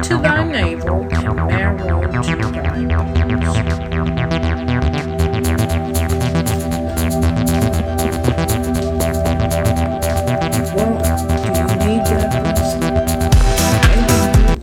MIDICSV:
0, 0, Header, 1, 6, 480
1, 0, Start_track
1, 0, Key_signature, 1, "minor"
1, 0, Tempo, 508475
1, 1059, Time_signature, 4, 2, 24, 8
1, 13730, End_track
2, 0, Start_track
2, 0, Title_t, "Ambient pad"
2, 0, Program_c, 0, 92
2, 0, Note_on_c, 0, 59, 82
2, 0, Note_on_c, 0, 67, 83
2, 0, Note_on_c, 0, 76, 74
2, 0, Note_on_c, 0, 79, 87
2, 13730, Note_off_c, 0, 59, 0
2, 13730, Note_off_c, 0, 67, 0
2, 13730, Note_off_c, 0, 76, 0
2, 13730, Note_off_c, 0, 79, 0
2, 13730, End_track
3, 0, Start_track
3, 0, Title_t, "Analog synth pad"
3, 0, Program_c, 1, 89
3, 0, Note_on_c, 1, 40, 82
3, 0, Note_on_c, 1, 52, 74
3, 0, Note_on_c, 1, 67, 76
3, 0, Note_on_c, 1, 71, 90
3, 4887, Note_off_c, 1, 71, 0
3, 4898, Note_on_c, 1, 74, 92
3, 12541, Note_off_c, 1, 40, 0
3, 12541, Note_off_c, 1, 52, 0
3, 12541, Note_off_c, 1, 67, 0
3, 12567, Note_off_c, 1, 74, 0
3, 12577, Note_on_c, 1, 40, 86
3, 12578, Note_on_c, 1, 67, 80
3, 12578, Note_on_c, 1, 71, 99
3, 12579, Note_on_c, 1, 52, 78
3, 13730, Note_off_c, 1, 40, 0
3, 13730, Note_off_c, 1, 52, 0
3, 13730, Note_off_c, 1, 67, 0
3, 13730, Note_off_c, 1, 71, 0
3, 13730, End_track
4, 0, Start_track
4, 0, Title_t, "Grand piano"
4, 0, Program_c, 2, 0
4, 12819, Note_on_c, 2, 55, 90
4, 12819, Note_on_c, 2, 59, 80
4, 12819, Note_on_c, 2, 64, 93
4, 12910, Note_off_c, 2, 55, 0
4, 12910, Note_off_c, 2, 59, 0
4, 12910, Note_off_c, 2, 64, 0
4, 13299, Note_on_c, 2, 55, 104
4, 13299, Note_on_c, 2, 59, 95
4, 13299, Note_on_c, 2, 64, 113
4, 13390, Note_off_c, 2, 55, 0
4, 13390, Note_off_c, 2, 59, 0
4, 13390, Note_off_c, 2, 64, 0
4, 13730, End_track
5, 0, Start_track
5, 0, Title_t, "Acid bass"
5, 0, Program_c, 3, 38
5, 98, Note_on_c, 3, 47, 78
5, 170, Note_off_c, 3, 47, 0
5, 229, Note_on_c, 3, 52, 97
5, 289, Note_off_c, 3, 52, 0
5, 339, Note_on_c, 3, 45, 76
5, 410, Note_off_c, 3, 45, 0
5, 579, Note_on_c, 3, 40, 81
5, 622, Note_off_c, 3, 40, 0
5, 818, Note_on_c, 3, 40, 76
5, 926, Note_off_c, 3, 40, 0
5, 1058, Note_on_c, 3, 40, 101
5, 1130, Note_off_c, 3, 40, 0
5, 1189, Note_on_c, 3, 45, 78
5, 1249, Note_off_c, 3, 45, 0
5, 1299, Note_on_c, 3, 40, 73
5, 1406, Note_off_c, 3, 40, 0
5, 1429, Note_on_c, 3, 45, 99
5, 1489, Note_off_c, 3, 45, 0
5, 1539, Note_on_c, 3, 40, 77
5, 1611, Note_off_c, 3, 40, 0
5, 1779, Note_on_c, 3, 40, 75
5, 1886, Note_off_c, 3, 40, 0
5, 1908, Note_on_c, 3, 40, 74
5, 1945, Note_off_c, 3, 40, 0
5, 2018, Note_on_c, 3, 47, 81
5, 2090, Note_off_c, 3, 47, 0
5, 2148, Note_on_c, 3, 52, 99
5, 2209, Note_off_c, 3, 52, 0
5, 2257, Note_on_c, 3, 45, 76
5, 2330, Note_off_c, 3, 45, 0
5, 2498, Note_on_c, 3, 40, 80
5, 2541, Note_off_c, 3, 40, 0
5, 2738, Note_on_c, 3, 40, 73
5, 2846, Note_off_c, 3, 40, 0
5, 2977, Note_on_c, 3, 40, 106
5, 3050, Note_off_c, 3, 40, 0
5, 3109, Note_on_c, 3, 45, 76
5, 3169, Note_off_c, 3, 45, 0
5, 3219, Note_on_c, 3, 40, 75
5, 3326, Note_off_c, 3, 40, 0
5, 3348, Note_on_c, 3, 45, 104
5, 3409, Note_off_c, 3, 45, 0
5, 3459, Note_on_c, 3, 40, 78
5, 3531, Note_off_c, 3, 40, 0
5, 3699, Note_on_c, 3, 40, 76
5, 3806, Note_off_c, 3, 40, 0
5, 3829, Note_on_c, 3, 40, 73
5, 3865, Note_off_c, 3, 40, 0
5, 3938, Note_on_c, 3, 47, 77
5, 4010, Note_off_c, 3, 47, 0
5, 4068, Note_on_c, 3, 52, 99
5, 4129, Note_off_c, 3, 52, 0
5, 4177, Note_on_c, 3, 40, 100
5, 4286, Note_off_c, 3, 40, 0
5, 4418, Note_on_c, 3, 47, 76
5, 4526, Note_off_c, 3, 47, 0
5, 4548, Note_on_c, 3, 38, 97
5, 4609, Note_off_c, 3, 38, 0
5, 4658, Note_on_c, 3, 50, 73
5, 4730, Note_off_c, 3, 50, 0
5, 4899, Note_on_c, 3, 40, 102
5, 4970, Note_off_c, 3, 40, 0
5, 5029, Note_on_c, 3, 45, 76
5, 5090, Note_off_c, 3, 45, 0
5, 5140, Note_on_c, 3, 40, 75
5, 5247, Note_off_c, 3, 40, 0
5, 5270, Note_on_c, 3, 45, 101
5, 5330, Note_off_c, 3, 45, 0
5, 5380, Note_on_c, 3, 40, 76
5, 5451, Note_off_c, 3, 40, 0
5, 5619, Note_on_c, 3, 40, 74
5, 5726, Note_off_c, 3, 40, 0
5, 5749, Note_on_c, 3, 40, 73
5, 5785, Note_off_c, 3, 40, 0
5, 5860, Note_on_c, 3, 47, 80
5, 5931, Note_off_c, 3, 47, 0
5, 5990, Note_on_c, 3, 52, 98
5, 6050, Note_off_c, 3, 52, 0
5, 6099, Note_on_c, 3, 45, 74
5, 6171, Note_off_c, 3, 45, 0
5, 6339, Note_on_c, 3, 40, 79
5, 6382, Note_off_c, 3, 40, 0
5, 6578, Note_on_c, 3, 40, 75
5, 6686, Note_off_c, 3, 40, 0
5, 6819, Note_on_c, 3, 40, 99
5, 6891, Note_off_c, 3, 40, 0
5, 6949, Note_on_c, 3, 45, 77
5, 7009, Note_off_c, 3, 45, 0
5, 7058, Note_on_c, 3, 40, 74
5, 7166, Note_off_c, 3, 40, 0
5, 7188, Note_on_c, 3, 45, 100
5, 7249, Note_off_c, 3, 45, 0
5, 7298, Note_on_c, 3, 40, 79
5, 7370, Note_off_c, 3, 40, 0
5, 7538, Note_on_c, 3, 40, 78
5, 7646, Note_off_c, 3, 40, 0
5, 7668, Note_on_c, 3, 40, 75
5, 7705, Note_off_c, 3, 40, 0
5, 7777, Note_on_c, 3, 47, 81
5, 7850, Note_off_c, 3, 47, 0
5, 7909, Note_on_c, 3, 52, 100
5, 7969, Note_off_c, 3, 52, 0
5, 8018, Note_on_c, 3, 45, 75
5, 8090, Note_off_c, 3, 45, 0
5, 8258, Note_on_c, 3, 40, 80
5, 8301, Note_off_c, 3, 40, 0
5, 8497, Note_on_c, 3, 40, 74
5, 8606, Note_off_c, 3, 40, 0
5, 8738, Note_on_c, 3, 40, 102
5, 8810, Note_off_c, 3, 40, 0
5, 8868, Note_on_c, 3, 45, 75
5, 8929, Note_off_c, 3, 45, 0
5, 8977, Note_on_c, 3, 40, 75
5, 9086, Note_off_c, 3, 40, 0
5, 9108, Note_on_c, 3, 45, 97
5, 9169, Note_off_c, 3, 45, 0
5, 9217, Note_on_c, 3, 40, 82
5, 9290, Note_off_c, 3, 40, 0
5, 9458, Note_on_c, 3, 40, 77
5, 9566, Note_off_c, 3, 40, 0
5, 9588, Note_on_c, 3, 40, 74
5, 9625, Note_off_c, 3, 40, 0
5, 9697, Note_on_c, 3, 47, 79
5, 9770, Note_off_c, 3, 47, 0
5, 9827, Note_on_c, 3, 52, 102
5, 9889, Note_off_c, 3, 52, 0
5, 9937, Note_on_c, 3, 45, 78
5, 10010, Note_off_c, 3, 45, 0
5, 10178, Note_on_c, 3, 40, 81
5, 10221, Note_off_c, 3, 40, 0
5, 10418, Note_on_c, 3, 40, 72
5, 10526, Note_off_c, 3, 40, 0
5, 10658, Note_on_c, 3, 40, 103
5, 10730, Note_off_c, 3, 40, 0
5, 10788, Note_on_c, 3, 45, 75
5, 10849, Note_off_c, 3, 45, 0
5, 10898, Note_on_c, 3, 40, 75
5, 11006, Note_off_c, 3, 40, 0
5, 11029, Note_on_c, 3, 45, 98
5, 11089, Note_off_c, 3, 45, 0
5, 11138, Note_on_c, 3, 40, 80
5, 11210, Note_off_c, 3, 40, 0
5, 11378, Note_on_c, 3, 40, 78
5, 11486, Note_off_c, 3, 40, 0
5, 11509, Note_on_c, 3, 40, 73
5, 11545, Note_off_c, 3, 40, 0
5, 11618, Note_on_c, 3, 47, 77
5, 11690, Note_off_c, 3, 47, 0
5, 11749, Note_on_c, 3, 52, 98
5, 11809, Note_off_c, 3, 52, 0
5, 11857, Note_on_c, 3, 40, 99
5, 11901, Note_off_c, 3, 40, 0
5, 12097, Note_on_c, 3, 52, 98
5, 12170, Note_off_c, 3, 52, 0
5, 12227, Note_on_c, 3, 40, 101
5, 12264, Note_off_c, 3, 40, 0
5, 12338, Note_on_c, 3, 40, 75
5, 12410, Note_off_c, 3, 40, 0
5, 12468, Note_on_c, 3, 40, 76
5, 12529, Note_off_c, 3, 40, 0
5, 12578, Note_on_c, 3, 40, 106
5, 12650, Note_off_c, 3, 40, 0
5, 12709, Note_on_c, 3, 45, 80
5, 12769, Note_off_c, 3, 45, 0
5, 12818, Note_on_c, 3, 40, 77
5, 12926, Note_off_c, 3, 40, 0
5, 12949, Note_on_c, 3, 45, 103
5, 13009, Note_off_c, 3, 45, 0
5, 13058, Note_on_c, 3, 40, 81
5, 13130, Note_off_c, 3, 40, 0
5, 13298, Note_on_c, 3, 40, 82
5, 13406, Note_off_c, 3, 40, 0
5, 13428, Note_on_c, 3, 40, 77
5, 13465, Note_off_c, 3, 40, 0
5, 13538, Note_on_c, 3, 47, 81
5, 13610, Note_off_c, 3, 47, 0
5, 13668, Note_on_c, 3, 52, 101
5, 13729, Note_off_c, 3, 52, 0
5, 13730, End_track
6, 0, Start_track
6, 0, Title_t, "Drums"
6, 4899, Note_on_c, 9, 82, 35
6, 4994, Note_off_c, 9, 82, 0
6, 5137, Note_on_c, 9, 82, 78
6, 5232, Note_off_c, 9, 82, 0
6, 5270, Note_on_c, 9, 82, 52
6, 5364, Note_off_c, 9, 82, 0
6, 5374, Note_on_c, 9, 82, 35
6, 5468, Note_off_c, 9, 82, 0
6, 5616, Note_on_c, 9, 82, 90
6, 5710, Note_off_c, 9, 82, 0
6, 5752, Note_on_c, 9, 82, 51
6, 5846, Note_off_c, 9, 82, 0
6, 5857, Note_on_c, 9, 82, 36
6, 5952, Note_off_c, 9, 82, 0
6, 6106, Note_on_c, 9, 82, 82
6, 6200, Note_off_c, 9, 82, 0
6, 6226, Note_on_c, 9, 82, 51
6, 6321, Note_off_c, 9, 82, 0
6, 6340, Note_on_c, 9, 82, 37
6, 6435, Note_off_c, 9, 82, 0
6, 6583, Note_on_c, 9, 82, 91
6, 6678, Note_off_c, 9, 82, 0
6, 6709, Note_on_c, 9, 82, 53
6, 6803, Note_off_c, 9, 82, 0
6, 6815, Note_on_c, 9, 82, 34
6, 6910, Note_off_c, 9, 82, 0
6, 7052, Note_on_c, 9, 82, 83
6, 7146, Note_off_c, 9, 82, 0
6, 7184, Note_on_c, 9, 82, 48
6, 7279, Note_off_c, 9, 82, 0
6, 7299, Note_on_c, 9, 82, 38
6, 7393, Note_off_c, 9, 82, 0
6, 7538, Note_on_c, 9, 82, 77
6, 7633, Note_off_c, 9, 82, 0
6, 7664, Note_on_c, 9, 82, 45
6, 7759, Note_off_c, 9, 82, 0
6, 7778, Note_on_c, 9, 82, 35
6, 7873, Note_off_c, 9, 82, 0
6, 8012, Note_on_c, 9, 82, 89
6, 8107, Note_off_c, 9, 82, 0
6, 8149, Note_on_c, 9, 82, 51
6, 8244, Note_off_c, 9, 82, 0
6, 8255, Note_on_c, 9, 82, 40
6, 8349, Note_off_c, 9, 82, 0
6, 8500, Note_on_c, 9, 82, 78
6, 8594, Note_off_c, 9, 82, 0
6, 8626, Note_on_c, 9, 82, 45
6, 8720, Note_off_c, 9, 82, 0
6, 8735, Note_on_c, 9, 82, 38
6, 8829, Note_off_c, 9, 82, 0
6, 8978, Note_on_c, 9, 82, 74
6, 9072, Note_off_c, 9, 82, 0
6, 9113, Note_on_c, 9, 82, 51
6, 9207, Note_off_c, 9, 82, 0
6, 9218, Note_on_c, 9, 82, 35
6, 9312, Note_off_c, 9, 82, 0
6, 9464, Note_on_c, 9, 82, 76
6, 9558, Note_off_c, 9, 82, 0
6, 9597, Note_on_c, 9, 82, 49
6, 9692, Note_off_c, 9, 82, 0
6, 9694, Note_on_c, 9, 82, 34
6, 9789, Note_off_c, 9, 82, 0
6, 9936, Note_on_c, 9, 82, 78
6, 10031, Note_off_c, 9, 82, 0
6, 10063, Note_on_c, 9, 82, 44
6, 10157, Note_off_c, 9, 82, 0
6, 10178, Note_on_c, 9, 82, 37
6, 10273, Note_off_c, 9, 82, 0
6, 10422, Note_on_c, 9, 82, 85
6, 10517, Note_off_c, 9, 82, 0
6, 10548, Note_on_c, 9, 82, 50
6, 10642, Note_off_c, 9, 82, 0
6, 10656, Note_on_c, 9, 82, 39
6, 10751, Note_off_c, 9, 82, 0
6, 10900, Note_on_c, 9, 82, 79
6, 10994, Note_off_c, 9, 82, 0
6, 11027, Note_on_c, 9, 82, 54
6, 11122, Note_off_c, 9, 82, 0
6, 11145, Note_on_c, 9, 82, 36
6, 11240, Note_off_c, 9, 82, 0
6, 11379, Note_on_c, 9, 82, 81
6, 11474, Note_off_c, 9, 82, 0
6, 11511, Note_on_c, 9, 82, 47
6, 11606, Note_off_c, 9, 82, 0
6, 11621, Note_on_c, 9, 82, 37
6, 11715, Note_off_c, 9, 82, 0
6, 11856, Note_on_c, 9, 82, 81
6, 11951, Note_off_c, 9, 82, 0
6, 11984, Note_on_c, 9, 82, 52
6, 12078, Note_off_c, 9, 82, 0
6, 12098, Note_on_c, 9, 82, 40
6, 12192, Note_off_c, 9, 82, 0
6, 12347, Note_on_c, 9, 82, 85
6, 12441, Note_off_c, 9, 82, 0
6, 12466, Note_on_c, 9, 82, 48
6, 12561, Note_off_c, 9, 82, 0
6, 12575, Note_on_c, 9, 51, 98
6, 12576, Note_on_c, 9, 82, 39
6, 12578, Note_on_c, 9, 42, 85
6, 12578, Note_on_c, 9, 49, 104
6, 12579, Note_on_c, 9, 36, 120
6, 12670, Note_off_c, 9, 51, 0
6, 12670, Note_off_c, 9, 82, 0
6, 12673, Note_off_c, 9, 36, 0
6, 12673, Note_off_c, 9, 42, 0
6, 12673, Note_off_c, 9, 49, 0
6, 12812, Note_on_c, 9, 82, 85
6, 12816, Note_on_c, 9, 51, 75
6, 12818, Note_on_c, 9, 46, 110
6, 12907, Note_off_c, 9, 82, 0
6, 12911, Note_off_c, 9, 51, 0
6, 12913, Note_off_c, 9, 46, 0
6, 12948, Note_on_c, 9, 42, 40
6, 12957, Note_on_c, 9, 82, 54
6, 13043, Note_off_c, 9, 42, 0
6, 13051, Note_off_c, 9, 82, 0
6, 13057, Note_on_c, 9, 82, 39
6, 13058, Note_on_c, 9, 42, 84
6, 13059, Note_on_c, 9, 36, 121
6, 13059, Note_on_c, 9, 39, 123
6, 13060, Note_on_c, 9, 38, 119
6, 13061, Note_on_c, 9, 51, 86
6, 13151, Note_off_c, 9, 82, 0
6, 13152, Note_off_c, 9, 42, 0
6, 13153, Note_off_c, 9, 36, 0
6, 13153, Note_off_c, 9, 39, 0
6, 13154, Note_off_c, 9, 38, 0
6, 13155, Note_off_c, 9, 51, 0
6, 13188, Note_on_c, 9, 42, 38
6, 13192, Note_on_c, 9, 38, 51
6, 13283, Note_off_c, 9, 42, 0
6, 13286, Note_off_c, 9, 38, 0
6, 13297, Note_on_c, 9, 82, 88
6, 13298, Note_on_c, 9, 38, 38
6, 13298, Note_on_c, 9, 45, 84
6, 13298, Note_on_c, 9, 46, 111
6, 13298, Note_on_c, 9, 51, 67
6, 13392, Note_off_c, 9, 38, 0
6, 13392, Note_off_c, 9, 45, 0
6, 13392, Note_off_c, 9, 46, 0
6, 13392, Note_off_c, 9, 82, 0
6, 13393, Note_off_c, 9, 51, 0
6, 13428, Note_on_c, 9, 42, 39
6, 13430, Note_on_c, 9, 82, 55
6, 13523, Note_off_c, 9, 42, 0
6, 13524, Note_off_c, 9, 82, 0
6, 13534, Note_on_c, 9, 82, 44
6, 13537, Note_on_c, 9, 42, 84
6, 13539, Note_on_c, 9, 36, 120
6, 13542, Note_on_c, 9, 51, 98
6, 13628, Note_off_c, 9, 82, 0
6, 13631, Note_off_c, 9, 42, 0
6, 13633, Note_off_c, 9, 36, 0
6, 13636, Note_off_c, 9, 51, 0
6, 13668, Note_on_c, 9, 42, 39
6, 13730, Note_off_c, 9, 42, 0
6, 13730, End_track
0, 0, End_of_file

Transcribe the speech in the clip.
to thy navel and marrow to thy bones. Well, do you need that blessing? Maybe you